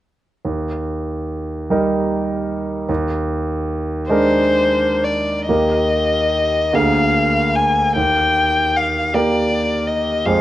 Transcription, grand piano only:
0.45 1.68 D#2 soft
1.70 2.85 G3 soft
1.70 2.85 D#4 soft
1.70 2.85 A#4 soft
2.89 4.06 D#2 soft
4.10 5.44 G#3 soft
4.10 5.45 D4 soft
4.10 5.45 A#4 soft
5.49 6.70 D#2 soft
5.49 6.70 A#3 soft
5.49 6.70 G4 soft
5.49 6.70 A#4 soft
6.73 7.91 D2 soft
6.73 7.91 A#3 soft
6.73 7.91 G#4 soft
6.73 7.91 A#4 soft
7.96 9.10 D#2 soft
9.14 10.22 A#3 soft
9.14 10.22 G4 soft
9.14 10.23 A#4 soft
10.26 10.40 F2 soft
10.26 10.40 G#3 soft
10.26 10.40 G#4 soft
10.26 10.40 C5 soft

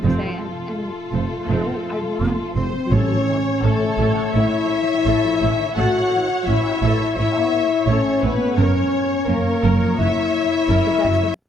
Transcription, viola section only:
0.04 0.38 C4 soft
1.13 1.21 C4 soft
1.49 1.82 C4 soft
2.21 2.29 C4 soft
2.56 2.64 C4 soft
2.92 3.26 A4 medium
2.92 5.72 C#5 medium
3.63 3.71 C#4 soft
3.98 4.32 A4 soft
4.34 4.42 E4 soft
5.07 5.39 A4 medium
5.42 5.50 E4 soft
5.77 6.09 A4 medium
5.77 8.54 C#5 medium
6.47 6.55 C#4 soft
6.82 7.15 A4 medium
7.18 7.26 E4 soft
7.88 8.20 A4 medium
8.23 8.31 E4 soft
8.58 8.90 A#4 medium
8.58 11.34 C#5 medium
9.28 9.36 C#4 soft
9.62 9.96 A#4 medium
9.98 10.06 F#4 soft
10.68 11.01 A#4 medium
11.04 11.12 F#4 medium

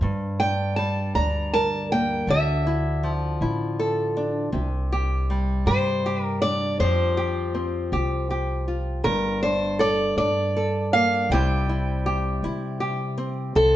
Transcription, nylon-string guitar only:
0.02 2.28 G2 medium
0.40 1.16 D4 soft
0.78 2.24 G3 medium
1.16 2.66 D4 medium
1.54 2.24 A#4 medium
1.92 2.29 A#3 medium
2.28 4.49 D3 medium
2.67 3.41 E4 medium
3.03 4.54 F3 medium
3.42 4.50 E4 medium
3.79 4.50 A4 medium
4.17 4.49 D4 medium
4.52 6.79 C3 medium
4.92 5.67 G4 medium
5.30 6.79 G3 medium
5.67 6.05 G4 medium
6.06 6.82 G4 medium
6.42 6.75 D4 soft
6.80 9.05 F3 medium
6.80 7.53 C4 soft
6.80 8.67 F4 soft
6.80 7.16 G4 medium
7.17 7.92 G4 medium
7.55 9.00 C4 medium
7.93 8.29 G4 medium
8.31 9.79 G4 medium
8.68 9.01 F4 soft
9.04 11.30 G2 medium
9.43 10.17 D4 medium
9.79 10.55 A4 medium
10.18 11.31 D4 medium
10.57 11.27 A4 medium
10.94 11.31 A#3 soft
11.31 13.54 C3 medium
11.31 13.52 G3 soft
11.31 13.17 C4 medium
11.31 11.69 E4 soft
11.31 12.06 G4 medium
11.69 12.44 E4 medium
12.06 12.79 G4 medium
12.44 13.52 E4 medium
12.80 13.76 G4 medium
13.18 13.76 C4 medium
13.55 13.76 C3 medium

